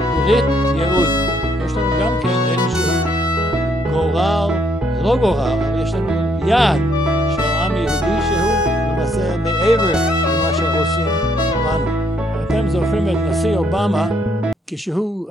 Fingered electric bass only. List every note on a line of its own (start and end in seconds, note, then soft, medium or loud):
0.00 0.12 B1 medium
0.16 0.90 C#2 medium
0.96 1.26 G#1 loud
1.28 1.42 A1 medium
1.43 2.18 B1 medium
2.24 2.69 B2 loud
2.72 3.47 E2 medium
3.52 3.83 B1 loud
3.85 4.00 D2 medium
4.01 4.76 E2 medium
4.82 5.26 B1 loud
5.30 6.04 A1 medium
6.10 6.39 E2 loud
6.42 6.57 E2 medium
6.58 7.32 D2 medium
7.38 7.83 A1 loud
7.86 8.60 E1 medium
8.66 9.10 B1 loud
9.13 9.88 A1 medium
9.94 10.38 E2 loud
10.43 11.17 E2 loud
11.23 11.52 B1 loud
11.54 11.69 B1 medium
11.70 12.45 A1 medium
12.49 12.94 C#2 loud
12.98 13.73 E2 loud
13.78 14.08 G#2 loud
14.10 14.25 G#2 medium
14.26 14.53 A2 medium